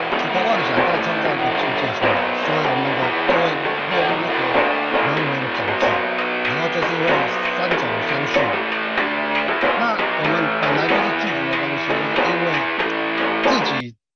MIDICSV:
0, 0, Header, 1, 4, 480
1, 0, Start_track
1, 0, Tempo, 634249
1, 88, Time_signature, 4, 2, 24, 8
1, 10448, End_track
2, 0, Start_track
2, 0, Title_t, "Distorted electric guitar"
2, 0, Program_c, 0, 30
2, 0, Note_on_c, 0, 40, 90
2, 0, Note_on_c, 0, 47, 101
2, 0, Note_on_c, 0, 52, 106
2, 80, Note_off_c, 0, 40, 0
2, 82, Note_off_c, 0, 47, 0
2, 82, Note_off_c, 0, 52, 0
2, 91, Note_on_c, 0, 40, 88
2, 94, Note_on_c, 0, 47, 86
2, 222, Note_off_c, 0, 40, 0
2, 224, Note_off_c, 0, 47, 0
2, 231, Note_on_c, 0, 50, 86
2, 232, Note_on_c, 0, 57, 85
2, 363, Note_off_c, 0, 50, 0
2, 364, Note_off_c, 0, 57, 0
2, 373, Note_on_c, 0, 40, 98
2, 378, Note_on_c, 0, 47, 90
2, 378, Note_on_c, 0, 52, 100
2, 699, Note_off_c, 0, 40, 0
2, 702, Note_off_c, 0, 47, 0
2, 702, Note_off_c, 0, 52, 0
2, 705, Note_on_c, 0, 45, 79
2, 711, Note_on_c, 0, 52, 98
2, 712, Note_on_c, 0, 57, 108
2, 939, Note_off_c, 0, 45, 0
2, 942, Note_off_c, 0, 52, 0
2, 943, Note_off_c, 0, 57, 0
2, 948, Note_on_c, 0, 40, 76
2, 951, Note_on_c, 0, 47, 87
2, 952, Note_on_c, 0, 52, 102
2, 1177, Note_off_c, 0, 40, 0
2, 1179, Note_off_c, 0, 47, 0
2, 1179, Note_off_c, 0, 52, 0
2, 1180, Note_on_c, 0, 43, 86
2, 1182, Note_on_c, 0, 50, 95
2, 1187, Note_on_c, 0, 55, 94
2, 1415, Note_off_c, 0, 43, 0
2, 1417, Note_off_c, 0, 50, 0
2, 1419, Note_off_c, 0, 55, 0
2, 1420, Note_on_c, 0, 40, 71
2, 1423, Note_on_c, 0, 47, 65
2, 1511, Note_off_c, 0, 47, 0
2, 1519, Note_off_c, 0, 40, 0
2, 1520, Note_on_c, 0, 47, 93
2, 1523, Note_on_c, 0, 54, 103
2, 1527, Note_on_c, 0, 59, 109
2, 1993, Note_off_c, 0, 47, 0
2, 1994, Note_off_c, 0, 54, 0
2, 1997, Note_off_c, 0, 59, 0
2, 2004, Note_on_c, 0, 43, 97
2, 2006, Note_on_c, 0, 50, 90
2, 2010, Note_on_c, 0, 55, 93
2, 2277, Note_off_c, 0, 43, 0
2, 2278, Note_off_c, 0, 50, 0
2, 2280, Note_off_c, 0, 55, 0
2, 2285, Note_on_c, 0, 52, 76
2, 2287, Note_on_c, 0, 59, 98
2, 2290, Note_on_c, 0, 64, 93
2, 2473, Note_off_c, 0, 52, 0
2, 2474, Note_off_c, 0, 59, 0
2, 2476, Note_off_c, 0, 64, 0
2, 2476, Note_on_c, 0, 40, 86
2, 2479, Note_on_c, 0, 47, 96
2, 2483, Note_on_c, 0, 52, 96
2, 2752, Note_off_c, 0, 40, 0
2, 2754, Note_off_c, 0, 47, 0
2, 2756, Note_off_c, 0, 52, 0
2, 2757, Note_on_c, 0, 50, 88
2, 2762, Note_on_c, 0, 57, 99
2, 2852, Note_off_c, 0, 50, 0
2, 2854, Note_off_c, 0, 57, 0
2, 2857, Note_on_c, 0, 43, 81
2, 2861, Note_on_c, 0, 50, 93
2, 2943, Note_off_c, 0, 50, 0
2, 2950, Note_off_c, 0, 43, 0
2, 2952, Note_on_c, 0, 50, 97
2, 2957, Note_on_c, 0, 57, 106
2, 3088, Note_off_c, 0, 50, 0
2, 3091, Note_off_c, 0, 57, 0
2, 3100, Note_on_c, 0, 47, 82
2, 3103, Note_on_c, 0, 54, 97
2, 3233, Note_off_c, 0, 47, 0
2, 3234, Note_off_c, 0, 54, 0
2, 3242, Note_on_c, 0, 40, 91
2, 3246, Note_on_c, 0, 47, 95
2, 3246, Note_on_c, 0, 52, 115
2, 3431, Note_off_c, 0, 40, 0
2, 3431, Note_off_c, 0, 47, 0
2, 3433, Note_off_c, 0, 52, 0
2, 3434, Note_on_c, 0, 50, 81
2, 3437, Note_on_c, 0, 57, 89
2, 3440, Note_on_c, 0, 62, 99
2, 3711, Note_off_c, 0, 50, 0
2, 3712, Note_off_c, 0, 57, 0
2, 3714, Note_off_c, 0, 62, 0
2, 3716, Note_on_c, 0, 45, 98
2, 3721, Note_on_c, 0, 52, 84
2, 3724, Note_on_c, 0, 57, 106
2, 3908, Note_off_c, 0, 45, 0
2, 3911, Note_off_c, 0, 52, 0
2, 3912, Note_off_c, 0, 57, 0
2, 3913, Note_on_c, 0, 40, 91
2, 3916, Note_on_c, 0, 47, 94
2, 3921, Note_on_c, 0, 52, 103
2, 4288, Note_off_c, 0, 47, 0
2, 4291, Note_off_c, 0, 40, 0
2, 4295, Note_off_c, 0, 52, 0
2, 4297, Note_on_c, 0, 47, 77
2, 4301, Note_on_c, 0, 54, 82
2, 4304, Note_on_c, 0, 59, 76
2, 5146, Note_off_c, 0, 47, 0
2, 5153, Note_on_c, 0, 40, 96
2, 5154, Note_off_c, 0, 54, 0
2, 5155, Note_off_c, 0, 59, 0
2, 5155, Note_on_c, 0, 47, 98
2, 5159, Note_on_c, 0, 52, 94
2, 5343, Note_off_c, 0, 47, 0
2, 5347, Note_off_c, 0, 40, 0
2, 5350, Note_off_c, 0, 52, 0
2, 5352, Note_on_c, 0, 47, 95
2, 5356, Note_on_c, 0, 54, 97
2, 5359, Note_on_c, 0, 59, 100
2, 5824, Note_off_c, 0, 47, 0
2, 5831, Note_off_c, 0, 54, 0
2, 5831, Note_on_c, 0, 40, 79
2, 5833, Note_off_c, 0, 59, 0
2, 5833, Note_on_c, 0, 47, 80
2, 5838, Note_on_c, 0, 52, 90
2, 6448, Note_off_c, 0, 40, 0
2, 6450, Note_off_c, 0, 47, 0
2, 6452, Note_off_c, 0, 52, 0
2, 6459, Note_on_c, 0, 45, 96
2, 6462, Note_on_c, 0, 52, 89
2, 6464, Note_on_c, 0, 57, 85
2, 6790, Note_off_c, 0, 57, 0
2, 6792, Note_off_c, 0, 45, 0
2, 6794, Note_off_c, 0, 52, 0
2, 6798, Note_on_c, 0, 50, 91
2, 6799, Note_on_c, 0, 57, 95
2, 6804, Note_on_c, 0, 62, 96
2, 7175, Note_off_c, 0, 50, 0
2, 7175, Note_off_c, 0, 57, 0
2, 7178, Note_off_c, 0, 62, 0
2, 7179, Note_on_c, 0, 52, 83
2, 7182, Note_on_c, 0, 59, 94
2, 7185, Note_on_c, 0, 64, 87
2, 7412, Note_off_c, 0, 52, 0
2, 7413, Note_off_c, 0, 59, 0
2, 7415, Note_off_c, 0, 64, 0
2, 7415, Note_on_c, 0, 40, 47
2, 7418, Note_on_c, 0, 47, 58
2, 7548, Note_off_c, 0, 47, 0
2, 7558, Note_on_c, 0, 47, 93
2, 7561, Note_off_c, 0, 40, 0
2, 7561, Note_on_c, 0, 54, 94
2, 7562, Note_on_c, 0, 59, 96
2, 7743, Note_off_c, 0, 47, 0
2, 7746, Note_on_c, 0, 45, 84
2, 7749, Note_off_c, 0, 54, 0
2, 7751, Note_off_c, 0, 59, 0
2, 7752, Note_on_c, 0, 52, 88
2, 7754, Note_on_c, 0, 57, 93
2, 8126, Note_off_c, 0, 52, 0
2, 8130, Note_off_c, 0, 45, 0
2, 8134, Note_off_c, 0, 57, 0
2, 8135, Note_on_c, 0, 52, 78
2, 8138, Note_on_c, 0, 59, 79
2, 8141, Note_on_c, 0, 64, 88
2, 8989, Note_off_c, 0, 52, 0
2, 8995, Note_off_c, 0, 59, 0
2, 8996, Note_on_c, 0, 45, 100
2, 8997, Note_off_c, 0, 64, 0
2, 8998, Note_on_c, 0, 52, 103
2, 9004, Note_on_c, 0, 57, 113
2, 9182, Note_off_c, 0, 52, 0
2, 9188, Note_off_c, 0, 45, 0
2, 9191, Note_on_c, 0, 52, 94
2, 9194, Note_on_c, 0, 59, 101
2, 9195, Note_off_c, 0, 57, 0
2, 9198, Note_on_c, 0, 64, 104
2, 9667, Note_off_c, 0, 52, 0
2, 9672, Note_on_c, 0, 45, 86
2, 9673, Note_off_c, 0, 59, 0
2, 9673, Note_off_c, 0, 64, 0
2, 9676, Note_on_c, 0, 52, 93
2, 9676, Note_on_c, 0, 57, 91
2, 10294, Note_off_c, 0, 45, 0
2, 10296, Note_off_c, 0, 52, 0
2, 10296, Note_off_c, 0, 57, 0
2, 10299, Note_on_c, 0, 50, 85
2, 10305, Note_on_c, 0, 57, 90
2, 10306, Note_on_c, 0, 62, 97
2, 10448, Note_off_c, 0, 50, 0
2, 10448, Note_off_c, 0, 57, 0
2, 10448, Note_off_c, 0, 62, 0
2, 10448, End_track
3, 0, Start_track
3, 0, Title_t, "Fingered electric bass"
3, 0, Program_c, 1, 33
3, 93, Note_on_c, 1, 28, 97
3, 222, Note_off_c, 1, 28, 0
3, 232, Note_on_c, 1, 38, 83
3, 362, Note_off_c, 1, 38, 0
3, 380, Note_on_c, 1, 28, 105
3, 688, Note_off_c, 1, 28, 0
3, 711, Note_on_c, 1, 33, 93
3, 931, Note_off_c, 1, 33, 0
3, 948, Note_on_c, 1, 28, 97
3, 1169, Note_off_c, 1, 28, 0
3, 1195, Note_on_c, 1, 31, 95
3, 1412, Note_off_c, 1, 31, 0
3, 1429, Note_on_c, 1, 28, 92
3, 1517, Note_off_c, 1, 28, 0
3, 1529, Note_on_c, 1, 35, 101
3, 1973, Note_off_c, 1, 35, 0
3, 2005, Note_on_c, 1, 31, 89
3, 2266, Note_off_c, 1, 31, 0
3, 2287, Note_on_c, 1, 40, 104
3, 2467, Note_off_c, 1, 40, 0
3, 2487, Note_on_c, 1, 28, 93
3, 2747, Note_off_c, 1, 28, 0
3, 2765, Note_on_c, 1, 38, 93
3, 2854, Note_off_c, 1, 38, 0
3, 2867, Note_on_c, 1, 31, 101
3, 2955, Note_off_c, 1, 31, 0
3, 2958, Note_on_c, 1, 38, 94
3, 3090, Note_off_c, 1, 38, 0
3, 3103, Note_on_c, 1, 35, 97
3, 3234, Note_off_c, 1, 35, 0
3, 3243, Note_on_c, 1, 28, 94
3, 3424, Note_off_c, 1, 28, 0
3, 3438, Note_on_c, 1, 38, 96
3, 3702, Note_off_c, 1, 38, 0
3, 3720, Note_on_c, 1, 33, 98
3, 3903, Note_off_c, 1, 33, 0
3, 3917, Note_on_c, 1, 28, 93
3, 4272, Note_off_c, 1, 28, 0
3, 4303, Note_on_c, 1, 35, 92
3, 5133, Note_off_c, 1, 35, 0
3, 5163, Note_on_c, 1, 28, 86
3, 5344, Note_off_c, 1, 28, 0
3, 5358, Note_on_c, 1, 35, 83
3, 5808, Note_off_c, 1, 35, 0
3, 5837, Note_on_c, 1, 28, 98
3, 6430, Note_off_c, 1, 28, 0
3, 6456, Note_on_c, 1, 33, 85
3, 6772, Note_off_c, 1, 33, 0
3, 6797, Note_on_c, 1, 38, 101
3, 7153, Note_off_c, 1, 38, 0
3, 7179, Note_on_c, 1, 40, 94
3, 7403, Note_off_c, 1, 40, 0
3, 7418, Note_on_c, 1, 28, 88
3, 7552, Note_off_c, 1, 28, 0
3, 7560, Note_on_c, 1, 35, 92
3, 7744, Note_off_c, 1, 35, 0
3, 7758, Note_on_c, 1, 33, 96
3, 8115, Note_off_c, 1, 33, 0
3, 8141, Note_on_c, 1, 40, 85
3, 8975, Note_off_c, 1, 40, 0
3, 9006, Note_on_c, 1, 33, 90
3, 9189, Note_off_c, 1, 33, 0
3, 9201, Note_on_c, 1, 40, 88
3, 9653, Note_off_c, 1, 40, 0
3, 9683, Note_on_c, 1, 33, 89
3, 10278, Note_off_c, 1, 33, 0
3, 10310, Note_on_c, 1, 38, 84
3, 10448, Note_off_c, 1, 38, 0
3, 10448, End_track
4, 0, Start_track
4, 0, Title_t, "Drums"
4, 90, Note_on_c, 9, 36, 114
4, 91, Note_on_c, 9, 46, 93
4, 166, Note_off_c, 9, 36, 0
4, 166, Note_off_c, 9, 46, 0
4, 244, Note_on_c, 9, 38, 33
4, 320, Note_off_c, 9, 38, 0
4, 377, Note_on_c, 9, 46, 56
4, 452, Note_off_c, 9, 46, 0
4, 571, Note_on_c, 9, 46, 80
4, 582, Note_on_c, 9, 38, 116
4, 647, Note_off_c, 9, 46, 0
4, 657, Note_off_c, 9, 38, 0
4, 710, Note_on_c, 9, 36, 117
4, 786, Note_off_c, 9, 36, 0
4, 850, Note_on_c, 9, 46, 56
4, 925, Note_off_c, 9, 46, 0
4, 949, Note_on_c, 9, 36, 112
4, 1025, Note_off_c, 9, 36, 0
4, 1043, Note_on_c, 9, 46, 84
4, 1119, Note_off_c, 9, 46, 0
4, 1327, Note_on_c, 9, 46, 57
4, 1402, Note_off_c, 9, 46, 0
4, 1526, Note_on_c, 9, 46, 75
4, 1537, Note_on_c, 9, 38, 117
4, 1602, Note_off_c, 9, 46, 0
4, 1613, Note_off_c, 9, 38, 0
4, 1813, Note_on_c, 9, 46, 62
4, 1824, Note_on_c, 9, 38, 37
4, 1889, Note_off_c, 9, 46, 0
4, 1900, Note_off_c, 9, 38, 0
4, 2001, Note_on_c, 9, 46, 93
4, 2003, Note_on_c, 9, 36, 121
4, 2077, Note_off_c, 9, 46, 0
4, 2079, Note_off_c, 9, 36, 0
4, 2159, Note_on_c, 9, 38, 33
4, 2234, Note_off_c, 9, 38, 0
4, 2285, Note_on_c, 9, 36, 104
4, 2285, Note_on_c, 9, 46, 59
4, 2360, Note_off_c, 9, 46, 0
4, 2361, Note_off_c, 9, 36, 0
4, 2473, Note_on_c, 9, 46, 88
4, 2484, Note_on_c, 9, 38, 110
4, 2549, Note_off_c, 9, 46, 0
4, 2560, Note_off_c, 9, 38, 0
4, 2762, Note_on_c, 9, 46, 62
4, 2763, Note_on_c, 9, 36, 108
4, 2837, Note_off_c, 9, 46, 0
4, 2839, Note_off_c, 9, 36, 0
4, 2955, Note_on_c, 9, 46, 93
4, 3031, Note_off_c, 9, 46, 0
4, 3100, Note_on_c, 9, 36, 94
4, 3176, Note_off_c, 9, 36, 0
4, 3238, Note_on_c, 9, 46, 59
4, 3314, Note_off_c, 9, 46, 0
4, 3430, Note_on_c, 9, 46, 86
4, 3441, Note_on_c, 9, 38, 106
4, 3506, Note_off_c, 9, 46, 0
4, 3517, Note_off_c, 9, 38, 0
4, 3727, Note_on_c, 9, 38, 68
4, 3803, Note_off_c, 9, 38, 0
4, 3815, Note_on_c, 9, 43, 90
4, 3891, Note_off_c, 9, 43, 0
4, 3910, Note_on_c, 9, 51, 98
4, 3914, Note_on_c, 9, 36, 114
4, 3986, Note_off_c, 9, 51, 0
4, 3990, Note_off_c, 9, 36, 0
4, 4195, Note_on_c, 9, 51, 58
4, 4270, Note_off_c, 9, 51, 0
4, 4298, Note_on_c, 9, 36, 106
4, 4373, Note_off_c, 9, 36, 0
4, 4391, Note_on_c, 9, 51, 96
4, 4401, Note_on_c, 9, 38, 117
4, 4466, Note_off_c, 9, 51, 0
4, 4477, Note_off_c, 9, 38, 0
4, 4679, Note_on_c, 9, 51, 67
4, 4754, Note_off_c, 9, 51, 0
4, 4878, Note_on_c, 9, 51, 81
4, 4953, Note_off_c, 9, 51, 0
4, 5160, Note_on_c, 9, 36, 108
4, 5161, Note_on_c, 9, 51, 62
4, 5236, Note_off_c, 9, 36, 0
4, 5237, Note_off_c, 9, 51, 0
4, 5352, Note_on_c, 9, 51, 89
4, 5362, Note_on_c, 9, 38, 109
4, 5427, Note_off_c, 9, 51, 0
4, 5438, Note_off_c, 9, 38, 0
4, 5637, Note_on_c, 9, 51, 70
4, 5713, Note_off_c, 9, 51, 0
4, 5836, Note_on_c, 9, 36, 107
4, 5836, Note_on_c, 9, 51, 107
4, 5912, Note_off_c, 9, 36, 0
4, 5912, Note_off_c, 9, 51, 0
4, 6120, Note_on_c, 9, 51, 68
4, 6195, Note_off_c, 9, 51, 0
4, 6310, Note_on_c, 9, 51, 98
4, 6321, Note_on_c, 9, 38, 119
4, 6386, Note_off_c, 9, 51, 0
4, 6396, Note_off_c, 9, 38, 0
4, 6457, Note_on_c, 9, 36, 116
4, 6533, Note_off_c, 9, 36, 0
4, 6596, Note_on_c, 9, 51, 71
4, 6672, Note_off_c, 9, 51, 0
4, 6791, Note_on_c, 9, 51, 95
4, 6794, Note_on_c, 9, 36, 102
4, 6866, Note_off_c, 9, 51, 0
4, 6870, Note_off_c, 9, 36, 0
4, 7074, Note_on_c, 9, 51, 74
4, 7150, Note_off_c, 9, 51, 0
4, 7177, Note_on_c, 9, 36, 100
4, 7253, Note_off_c, 9, 36, 0
4, 7272, Note_on_c, 9, 51, 85
4, 7282, Note_on_c, 9, 38, 103
4, 7348, Note_off_c, 9, 51, 0
4, 7358, Note_off_c, 9, 38, 0
4, 7559, Note_on_c, 9, 36, 110
4, 7559, Note_on_c, 9, 51, 69
4, 7634, Note_off_c, 9, 51, 0
4, 7635, Note_off_c, 9, 36, 0
4, 7751, Note_on_c, 9, 51, 88
4, 7755, Note_on_c, 9, 36, 112
4, 7827, Note_off_c, 9, 51, 0
4, 7831, Note_off_c, 9, 36, 0
4, 8040, Note_on_c, 9, 51, 63
4, 8051, Note_on_c, 9, 38, 29
4, 8116, Note_off_c, 9, 51, 0
4, 8126, Note_off_c, 9, 38, 0
4, 8138, Note_on_c, 9, 36, 110
4, 8214, Note_off_c, 9, 36, 0
4, 8237, Note_on_c, 9, 51, 89
4, 8248, Note_on_c, 9, 38, 113
4, 8313, Note_off_c, 9, 51, 0
4, 8323, Note_off_c, 9, 38, 0
4, 8525, Note_on_c, 9, 51, 67
4, 8601, Note_off_c, 9, 51, 0
4, 8722, Note_on_c, 9, 51, 88
4, 8798, Note_off_c, 9, 51, 0
4, 9004, Note_on_c, 9, 36, 93
4, 9007, Note_on_c, 9, 51, 64
4, 9079, Note_off_c, 9, 36, 0
4, 9082, Note_off_c, 9, 51, 0
4, 9200, Note_on_c, 9, 51, 91
4, 9211, Note_on_c, 9, 38, 97
4, 9276, Note_off_c, 9, 51, 0
4, 9287, Note_off_c, 9, 38, 0
4, 9487, Note_on_c, 9, 51, 67
4, 9563, Note_off_c, 9, 51, 0
4, 9682, Note_on_c, 9, 36, 124
4, 9685, Note_on_c, 9, 51, 100
4, 9758, Note_off_c, 9, 36, 0
4, 9761, Note_off_c, 9, 51, 0
4, 9970, Note_on_c, 9, 51, 65
4, 9980, Note_on_c, 9, 38, 31
4, 10045, Note_off_c, 9, 51, 0
4, 10056, Note_off_c, 9, 38, 0
4, 10165, Note_on_c, 9, 51, 102
4, 10176, Note_on_c, 9, 38, 115
4, 10241, Note_off_c, 9, 51, 0
4, 10252, Note_off_c, 9, 38, 0
4, 10308, Note_on_c, 9, 36, 109
4, 10383, Note_off_c, 9, 36, 0
4, 10448, End_track
0, 0, End_of_file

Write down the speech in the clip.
一个妄想再创造一个境界出来，所以我们的就会落入那个轮回的种子，然后就是会三种相续。那我们本来就是具足的东西，就是因为自己